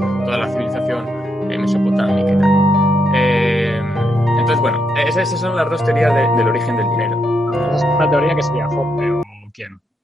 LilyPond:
<<
  \new Staff \with { instrumentName = "Harp" } { \time 3/4 \key c \minor \tempo 4 = 99 << { c'''2. | \key g \minor r8 bes''2~ bes''8~ | bes''8 bes''2~ bes''8~ | bes''8 bes''2~ bes''8~ |
bes''8 bes''2~ bes''8 | } \\ { g'16 ees''16 g'16 ees''16 g''16 c'''16 g'16 aes'16 g'16 c'''16 g'16 ees''16 | g''4 d''8 bes''8 g'8 d''8 | g''4 d''8 bes''8 g'8 d''8 | f''4 d''8 bes''8 f'8 d''8 |
f''4 d''8 bes''8 f'8 d''8 | } >> }
  \new Staff \with { instrumentName = "Harp" } { \clef bass \time 3/4 \key c \minor c8 ees'4 ees'8 g4 | \key g \minor \tuplet 3/2 { g,8 d8 d'8~ } d'2 | \tuplet 3/2 { bes,8 bes8 d'8~ } d'2 | \tuplet 3/2 { bes,8 f8 d'8~ } d'2 |
\tuplet 3/2 { d,8 d8 d'8~ } d'2 | }
>>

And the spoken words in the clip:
toda la civilización mesopotámica y tal. Eh, entonces, bueno, esas, esas son las dos teorías de- del origen del dinero. ¿no? Esa es una teoría que sería Hoppe o quién.